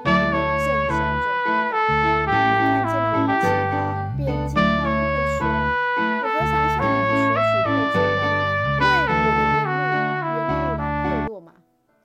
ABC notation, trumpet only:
X:1
M:4/4
L:1/16
Q:"Swing 16ths" 1/4=107
K:D
V:1 name="Trumpet"
d2 c4 B6 A4 | G4 E3 G6 z3 | d2 c4 B6 A4 | c4 e2 d8 B2 |
A4 F4 E4 D4 |]